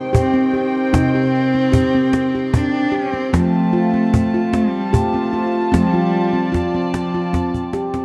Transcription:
Already playing: D#3 C4 C5 G5
0.13 C4 G4, cajon bass
0.34 C4
0.54 C4 G4, cajon slap
0.93 C3 D#4, cajon bass, cajon slap
1.15 G4
1.54 C4
1.72 G4, cajon bass
1.95 C4
2.13 cajon slap
2.35 G4, cajon slap
2.53 C4 D4, cajon bass
2.92 C4 G4, cajon slap
3.13 C4
3.33 F3 A3 C4 F4 A5, cajon bass, cajon slap
3.73 F4
3.94 C4
4.14 cajon bass
4.34 F4
4.53 G3 C4, cajon slap
4.75 cajon slap
4.93 A3 G4, cajon bass
5.14 C4
5.33 F4, cajon slap
5.72 F3 G3 C4 D5, cajon bass, cajon slap
5.94 F4
6.33 C4, cajon slap
6.52 F3 F4, cajon bass, cajon slap
6.75 C4
6.94 cajon slap
7.14 F4
7.33 C4, cajon bass, cajon slap
7.54 cajon bass
7.73 G4, cajon slap
7.94 C4, cajon slap

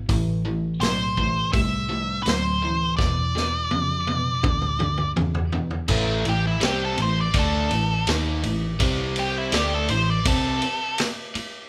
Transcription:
0.09 A1 A2 E3, kick, open hi-hat
0.45 A2 E3
0.81 B1 A2 F#3 C5, snare, open hi-hat
1.17 A2 E3, kick
1.53 C2 A2 G3 E5, kick, open hi-hat
1.89 A2 G3
2.23 D2 A2 F#3 C5, open hi-hat
2.27 snare
2.62 A2 E3
2.97 E2 B2 D5, kick, snare
3.35 E2 B2, snare
3.71 E2 F2 C#3, high tom
4.07 E2 B2, high tom
4.43 D2 E2 D3, kick, mid tom
4.61 mid tom
4.80 E2 D3, mid tom
4.97 mid tom
5.16 E2 C#3, mid tom
5.35 floor tom
5.52 E2 B2, floor tom
5.71 floor tom
5.88 A1 A2 E3 A3, kick, crash
6.25 A1 A2 E3 G4, ride
6.47 E4
6.61 C2 C3 G3 C4, snare, ride
6.65 G4
6.85 A4
6.98 A1 A2 E3, ride
7.02 C5
7.21 D5
7.34 D2 D3 A3 D4, kick, ride
7.39 A4
7.71 A1 A2 E3, ride
8.07 D#2 D#3 A#3 D#4, snare, ride
8.43 A1 A2 E3, ride
8.79 C2 C3 G3 C4, kick, ride
9.16 G4, ride
9.38 E4
9.52 D2 D3 A3 D4 G4, snare, ride
9.74 A4
9.88 A1 A2 E3 C5, ride
10.10 D5
10.25 C2 C3 G3 C4 A4, kick, ride
10.62 ride
10.98 snare, ride
11.35 muted picked electric bass stroke, muted overdriven electric guitar stroke, ride

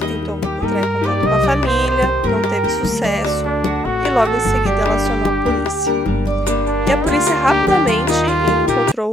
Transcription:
Already playing: D#2
0.01 D#3 G3 A#3 D#4 G4, high bongo, high conga
0.22 high bongo, high conga
0.42 G4, high bongo, high conga
0.62 G2 G3 A#3 D#4 G4 A#4, high bongo, high conga
0.81 A#4, muted nylon-string guitar stroke, high bongo, high conga
1.01 G3 A#3 D#4 G4, high conga
1.06 D5
1.22 C2 G3 A#3 D#4 G4, high bongo, low bongo, high conga
1.26 D#5
1.43 D#4 D5, high bongo, high conga
1.63 C3 D#3 A#3 C4 G4 C5, high bongo, high conga
1.83 G4, high bongo, high conga
1.88 C5
2.02 high bongo, high conga
2.23 G2 D#3 A#3 C4 G4 A#4, high bongo, high conga
2.28 A#4
2.43 G4, muted nylon-string guitar stroke, high bongo, high conga
2.63 D#2 D#3 A#3 C4 G4 A#4, high conga
2.83 D2 A#3 C4 G4, high bongo, low bongo, high conga
3.04 D5, high bongo, high conga
3.24 D3 A3 C4 D4 F#4, high bongo, high conga
3.44 D4, high bongo, high conga
3.64 F#4, high bongo, high conga
3.85 A1 A3 C4 F#4, high bongo, high conga
4.05 A4, muted nylon-string guitar stroke, high bongo, high conga
4.25 A3 C4 F#4 A4, high conga
4.45 G1 D3 A3 C4 F#4, high bongo, low bongo, high conga
4.65 D4 G4, high bongo, high conga
4.85 D3 G3 A#3 D4 G4, high bongo, high conga
5.05 G4, high bongo, high conga
5.25 high bongo, high conga
5.45 D2 G3 A#3 D4 G4 A#4, high bongo, high conga
5.65 G4, muted nylon-string guitar stroke, high bongo, high conga
5.86 G3 A#3 D4 G4 A#4, high conga
6.06 G1 G3 A#3 D4 G4, high bongo, low bongo, high conga
6.26 D5, high bongo, high conga
6.46 D3 G3 A#3 D4 G4, high bongo, high conga, maracas
6.66 A#3 D4, high bongo, high conga, maracas
6.87 G4, high bongo, high conga, maracas
7.06 D2 G3 A#3 D4 F4 G4, high bongo, high conga, maracas
7.26 A#4, muted nylon-string guitar stroke, high bongo, high conga, maracas
7.47 G3 A#3 D4 D#4 G4, high conga, maracas
7.66 D#2 G3 A#3 D4 G4, high bongo, low bongo, high conga, maracas
7.87 D4 F4, high bongo, high conga, maracas
8.07 D#3 G3 A#3 D#4 F4, high bongo, high conga, maracas
8.27 A#3 F4 G4, high bongo, high conga, maracas
8.47 high bongo, high conga, maracas
8.67 A#1 G3 D#4 F4 G4 A#4, high bongo, high conga, maracas
8.87 G4, muted nylon-string guitar stroke, high bongo, maracas

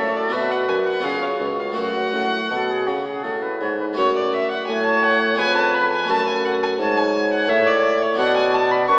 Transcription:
Already playing: A2 A3 C#4 F#4 A4 C#5
0.00 A2
0.17 D5
0.28 B3 D4 F#4
0.32 B2 B4 E5
0.51 F#5
0.68 F#2 G#5
0.87 F#5
0.99 B3 C#4 F4 G#4
1.04 C#3 F5
1.22 C#5
1.40 C#2
1.59 F5
1.72 A3 C#4 F#4
1.76 F#2 F#4 F#5
2.13 A2
2.51 B2 A4
2.70 G#4
2.87 C#3 F#4
3.06 G#4
3.23 A2 A4
3.42 B4
3.60 G#2 C#5
3.79 B4
3.93 A3 C#4 F#4
3.97 F#2 C#5
4.16 D5
4.33 E5
4.51 F#5
4.68 A2 C#5 G#5
4.86 A5
5.03 F#5
5.34 B3 C#4 G#4
5.39 F2 B4 G#5
5.56 A5
5.74 B5
5.93 G#5
6.05 A3 C#4 F#4
6.09 F#2 A4 A5
6.28 G#5
6.45 F#5
6.63 G#5
6.79 G#2 C#5 A5
6.97 G#5
7.33 F#5
7.49 A2 E5
7.67 D5
8.02 C#5
8.14 B3 D4 F#4
8.18 B2 D5 F#5
8.37 G#5
8.54 A5
8.71 B5
8.88 F#2 B4 C#6

